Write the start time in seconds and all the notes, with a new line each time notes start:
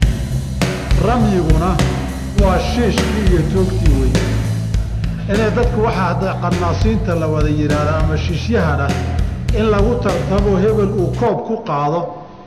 0.02 C2, kick, open hi-hat
0.32 C2, open hi-hat
0.61 C2, snare, open hi-hat
0.91 C2, kick, snare, open hi-hat
1.20 C2, open hi-hat
1.50 C2, kick, open hi-hat
1.79 C2, snare, open hi-hat
2.08 open hi-hat
2.38 D2, kick, open hi-hat
2.67 D2, open hi-hat
2.97 D2, snare, open hi-hat
3.27 D2, kick, open hi-hat
3.56 A1, open hi-hat
3.86 A1, kick, open hi-hat
4.14 A1, snare, open hi-hat
4.44 A1, open hi-hat
4.74 A1, kick, open hi-hat
5.04 A1, kick, open hi-hat
5.33 A1, snare, open hi-hat
5.63 B1, kick, open hi-hat
5.93 B1, open hi-hat
6.22 B1, open hi-hat
6.51 F#1, snare, open hi-hat
6.81 A1, kick, open hi-hat
7.11 A1, open hi-hat
7.41 kick, open hi-hat
7.70 F#1, snare, open hi-hat
8.00 E1, kick, open hi-hat
8.29 E1, open hi-hat
8.59 E1, open hi-hat
8.89 E1, snare, open hi-hat
9.19 B1, kick, open hi-hat
9.48 A1, kick, open hi-hat
9.79 A1, kick, open hi-hat
10.09 C#2, snare, open hi-hat
10.38 B1, kick, open hi-hat
10.68 B1, open hi-hat
10.98 B1, open hi-hat
11.13 snare